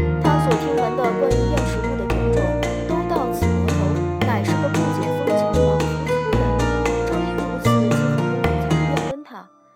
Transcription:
Already playing: F3 F4 A#4
0.00 D#2 A#3 D4 F4
0.24 D#3 A#3 D4 D#4 F4 G#4, low bongo
0.50 D#3 A#3 D#4 F#4 A#4, high bongo, maracas
0.77 D#4 F#4 A#4, maracas
1.04 D#3 F#3 A#3 D#4 F#4 A#4, high bongo, claves, maracas
1.30 A#1 D#4 F#4 A#4, maracas
1.57 D#4 D#5, muted nylon-string guitar stroke, high bongo, maracas
1.84 A#3 A#4, claves, maracas
2.10 A#1 D#3 A#3 D#4 F#4 A#4, high bongo, low bongo, maracas
2.36 D4 D#4 F#4 A#4 D5, maracas
2.63 F3 A#3 D4 F4, high bongo, claves, maracas
2.89 F3 A#3 D4 F4, maracas
3.15 F3 A#3 D4 F4, high bongo, maracas
3.41 F2 A#3 D4 F4 A#4, high bongo, claves, maracas
3.68 D3 D4, muted nylon-string guitar stroke, high bongo, maracas
3.95 F3 F4, high bongo, maracas
4.21 G#2 F3 A#3 D4 F4, high bongo, low bongo, claves, maracas
4.48 D#3 A#3 D4 D#4 F4 A#4, high bongo, maracas
4.74 D#3 G#3 B3 D#4 G#4 B4, high bongo, maracas
5.01 B3 D#4 G#4 B4, maracas
5.27 D#3 G#3 B3 D#4 G#4 D#5, high bongo, claves, maracas
5.53 D#2 B3 D#4 G#4 B4, maracas
5.80 D#4 A#4 D#5, muted nylon-string guitar stroke, high bongo, maracas
6.06 B3 B4, claves, maracas
6.32 A#1 D#3 G#3 B3 D#4 G#4, high bongo, low bongo, maracas
6.58 B3 D4 D#4 G#4 A#4 D5, maracas
6.85 F3 A#3 D4 F4, high bongo, claves, maracas
7.11 F3 A#3 D4 F4 A#4, maracas
7.38 F3 A#3 D4 F4, high bongo, maracas
7.65 A#2 A#3 D4 F4 A#4 D5, high bongo, claves, maracas
7.90 D3 D4 A#4, muted nylon-string guitar stroke, high bongo, maracas
8.18 F3 F4 A#4, high bongo, maracas
8.43 D#2 F3 A#3 D4 F4, high bongo, low bongo, claves, maracas
8.70 D#3 A#3 D4 D#4 F4 G#4, high bongo, maracas
8.96 D#3 F#3 A#3 D#4 F4, high bongo, maracas

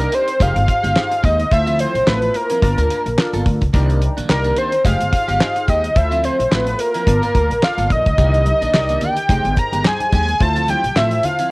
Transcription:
Already playing: D4 D#4 G4 A#4
0.00 D#4 A#4 D5, closed hi-hat
0.12 D#4 A#4 C5 D5, closed hi-hat
0.28 muted clean electric guitar stroke, closed hi-hat
0.40 F1 G#3 D#4 G4 G#4 A#4 F5, kick, closed hi-hat
0.47 C5
0.56 G1, muted clean electric guitar stroke, closed hi-hat
0.68 muted clean electric guitar stroke, kick, closed hi-hat
0.83 G1 G#3 D#4 G4, closed hi-hat
0.96 D#4 G4 G#4 C5, snare, clap
1.11 muted clean electric guitar stroke, closed hi-hat
1.23 D#2 G#3 D#4 G4 D#5, kick, closed hi-hat
1.39 muted clean electric guitar stroke, closed hi-hat
1.51 D2 E4 F4 A4 C5 E5, muted clean electric guitar stroke, kick, closed hi-hat
1.67 F3 C4 F4, closed hi-hat
1.79 F3 C4 E4 C5, closed hi-hat
1.95 A#1, muted clean electric guitar stroke, closed hi-hat
2.07 A1 F3 C4 E4 F4 A4 B4 C5, snare, clap
2.22 muted clean electric guitar stroke, closed hi-hat
2.34 A#4, muted clean electric guitar stroke, closed hi-hat
2.50 F3 C4 E4, closed hi-hat
2.62 G1 D4 F4 A#4 A5, muted clean electric guitar stroke, kick, closed hi-hat
2.78 D2 A#3 F4 A#4, closed hi-hat
2.90 A#3 F4 A#4, closed hi-hat
3.06 A#1, muted clean electric guitar stroke, closed hi-hat
3.18 D4 F4 A4 A#4, muted clean electric guitar stroke, snare, clap
3.33 G1 A#3 F4 A4, closed hi-hat
3.46 D2, muted clean electric guitar stroke, kick, closed hi-hat
3.61 C#2, muted clean electric guitar stroke, kick, closed hi-hat
3.73 C2 D#3 A#3 D4 D#4 G4 A#4, kick, closed hi-hat
3.90 closed hi-hat
4.01 muted clean electric guitar stroke, closed hi-hat
4.17 A#1 D#3 A#3 D4, closed hi-hat
4.29 C2 D4 D#4 G4 A#4, muted clean electric guitar stroke, snare, clap
4.44 D#3 A#3 D4, closed hi-hat
4.56 D#3 A#3 D4 C5, closed hi-hat
4.72 muted clean electric guitar stroke, closed hi-hat
4.84 F1 G#3 D#4 G4 G#4 C5 F5, kick, closed hi-hat
5.00 G1, muted clean electric guitar stroke, closed hi-hat
5.12 muted clean electric guitar stroke, kick, closed hi-hat
5.28 G1 G#3 D#4 G4, closed hi-hat
5.40 D#4 G4 G#4 C5, snare, clap
5.56 muted clean electric guitar stroke, closed hi-hat
5.68 D#2 G#3 D#4 G4 D#5, kick, closed hi-hat
5.84 muted clean electric guitar stroke, closed hi-hat
5.95 D2 E4 F4 A4 C5 E5, muted clean electric guitar stroke, kick, closed hi-hat
6.11 F3 C4 F4, closed hi-hat
6.23 F3 C4 E4 C5, closed hi-hat
6.39 A#1, muted clean electric guitar stroke, closed hi-hat
6.51 A1 F3 C4 E4 F4 A4 B4 C5, snare, clap
6.67 muted clean electric guitar stroke, closed hi-hat
6.79 A#4, muted clean electric guitar stroke, closed hi-hat
6.94 F3 C4 E4, closed hi-hat
7.06 G1 F4 A#4 D5 A5, muted clean electric guitar stroke, kick, closed hi-hat
7.22 A#3 F4 A#4, closed hi-hat
7.35 D2 A#3 F4 A#4, kick, closed hi-hat
7.50 A#1, muted clean electric guitar stroke, closed hi-hat
7.62 F4 A4 A#4 D5 F5, muted clean electric guitar stroke, snare, clap
7.78 G1 A#3 F4 A4, closed hi-hat
7.90 A#1 D#5, muted clean electric guitar stroke, kick, closed hi-hat
8.06 C#2, muted clean electric guitar stroke, kick, closed hi-hat
8.18 C2 D#3 A#3 D4 D#4 G4 A#4 D#5, kick, closed hi-hat, low conga
8.34 closed hi-hat
8.46 muted clean electric guitar stroke, closed hi-hat, high conga
8.61 A#1 D#3 A#3 D4, closed hi-hat
8.73 C2 D#4 G4 A#4 D5, snare, clap, muted conga
8.89 D#3 A#3 D4, closed hi-hat
9.01 D#3 A#3 D4 G5, closed hi-hat, low conga
9.17 muted clean electric guitar stroke, closed hi-hat
9.29 F1 G#3 D#4 G4 G#4 C5, kick, closed hi-hat, muted conga
9.45 G1, muted clean electric guitar stroke, closed hi-hat
9.56 A#5, muted clean electric guitar stroke, kick, closed hi-hat, muted conga
9.72 G1 G#3 D#4 G4, closed hi-hat
9.84 D#4 G4 G#4 C5 G#5, muted clean electric guitar stroke, snare, clap, muted conga, high conga
10.00 muted clean electric guitar stroke, closed hi-hat, high conga
10.12 D#2 G#3 D#4 G4 G#5, kick, closed hi-hat, high conga
10.28 muted clean electric guitar stroke, closed hi-hat
10.40 D2 E4 F4 A4 C5 A5, muted clean electric guitar stroke, kick, closed hi-hat, muted conga, low conga
10.56 F3 C4 F4, closed hi-hat
10.68 F3 C4 E4 G5, closed hi-hat, high conga
10.84 A#1, muted clean electric guitar stroke, closed hi-hat
10.96 A1 F3 C4 E4 F4 A4 C5 E5, snare, clap
11.11 muted clean electric guitar stroke, closed hi-hat
11.23 F5, muted clean electric guitar stroke, closed hi-hat, low conga
11.39 F3 C4 E4, closed hi-hat

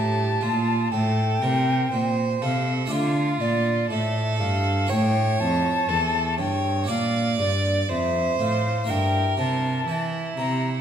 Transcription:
Already playing: A2 F4 G4 C5 A5
0.41 A#2 F4
0.92 A2 A4 G5
1.42 C3 A#4
1.92 A#2 C5
2.41 C3 A4 F5
2.86 A3 F4 D5
2.90 D3 F4 F5
3.40 A#2 D5
3.90 A2 A4 E5
4.39 G2 F5
4.87 A2 E4 C#5 G5
4.91 A2
5.40 F2 A5
5.89 E2 A4
6.38 G2 C#5 G5
6.84 A#3 D4 D5
6.88 A#2 F5
7.39 G2 D5
7.89 F2 C5 E5
8.39 A2 F5
8.84 G2 A#3 E4 A#4
8.89 G2 G5
9.38 C3 A5
9.87 E3 E4
10.37 C3 A#5

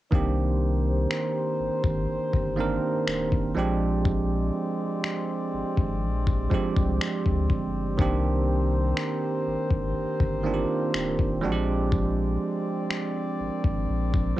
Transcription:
0.10 C2 D#3 A#3 C4 D4 G4 A#4 C5, kick
0.15 G4
1.11 finger snap
1.60 G#1
1.84 G#1, kick
2.09 G1
2.34 G1, kick
2.56 D#3 A#3 C4 D4
2.61 A#4
3.08 D#1, finger snap
3.32 kick
3.55 A#1 F3 G#3 C4 D4 G4 D5
3.59 G4
4.05 kick
5.04 finger snap
5.54 G#1
5.77 G#1, kick
6.03 A#1
6.27 kick
6.50 F3 G#3 C4 D4, kick
6.54 G4
6.76 C2, kick
7.01 finger snap
7.26 D2, kick
7.50 G1, kick
7.97 C2 D#3 A#3 C4 D4 A#4 C5, kick
8.02 G4
8.97 finger snap
9.47 G#1
9.71 G#1, kick
9.96 G1
10.20 G1, kick
10.43 D#3 A#3 C4 D4
10.47 F4
10.54 G4
10.94 D#1, finger snap
11.19 kick
11.41 A#1 F3 G#3 C4 D4 D5
11.45 F#4
11.52 G4
11.92 kick
12.91 finger snap
13.40 G#1 A#4
13.64 G#1, kick
13.90 A#1
14.14 kick

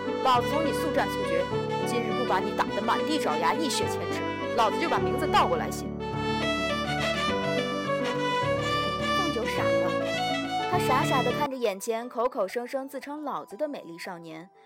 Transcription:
Already playing: G1 G2 E4 G4 B4 C#5
0.04 G3 B3 D4 A4
0.09 A4
0.34 D1 D2 B4
0.50 C#5
0.63 G3 B3 D4 B4
0.77 C#5
0.93 G3 B3 D4 B4
1.22 G3 B3 D4 C#5
1.37 B4
1.50 D1 D2 A4
1.54 A4
1.66 A4
1.80 F#3 A3 D4 F#4
2.08 F#3 A3 D4 D5
2.24 B4
2.37 F#3 A3 D4 A4
2.66 B1 B2 B4
2.82 D5
2.90 A4
2.95 A3 B3 D4 B4
2.99 B4
3.24 A3 B3 D4 A4
3.40 A4
3.52 A3 B3 D4 B4
3.68 A4
3.73 A4
3.82 G1 G2 G4
3.97 G4
4.10 G3 B3 D4 E4
4.15 E4
4.26 B4
4.39 G3 B3 D4 C#5
4.53 B4
4.58 B4
4.67 G3 B3 D4 A4
4.72 A4
4.84 G4
4.89 G4
4.97 D1 D2 F#4
5.01 F#4
5.26 F#3 A3 D4
5.55 F#3 A3 D4
5.84 F#3 A3 D4
5.98 A4
6.11 D1 D2 A4
6.28 A2
6.40 D3 E5
6.57 F#3
6.69 A2 D5
6.84 D3 F#5
6.98 A2 E5
7.12 F#3 D5
7.28 G1 G2 B4
7.42 D3 E5
7.56 B3 D5
7.72 D4
7.84 D3 C#5
7.99 B3 B4
8.12 D3 B4
8.16 B4
8.28 D4 B4
8.41 D1 D2 C#5
8.56 A2 D5
8.60 D5
8.70 D3
8.86 F#3
8.98 A2 D5
9.14 D3
9.28 A2
9.42 F#3 B4
9.55 A1 A2 C#5
9.72 E3
9.85 C#4 C#5
10.00 E4 E5
10.14 E3 F#5
10.18 F#5
10.29 C#4 E5
10.34 E5
10.42 E3 F#5
10.59 E4 A4
10.71 D1 D2 A4
10.88 A2 D5
11.00 D3 E5
11.16 F#3
11.29 A2 D5

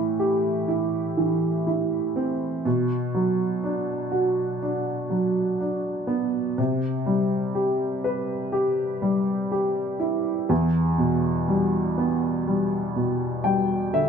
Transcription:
Already playing: A2 E3 E4
0.20 G4
0.68 E4
1.17 E3
1.67 E4
2.16 C4
2.65 B2
3.14 F#3
3.64 D4
4.11 F#4
4.62 D4
5.10 F#3
5.61 D4
6.07 B3
6.58 C3
7.06 G3
7.55 G4
8.04 B4
8.52 G4
9.02 G3
9.52 G4
10.00 E4
10.49 E2
10.98 B2
11.48 G3
11.98 B3
12.47 G3
12.96 B2
13.44 G3 G5
13.93 D3 E5

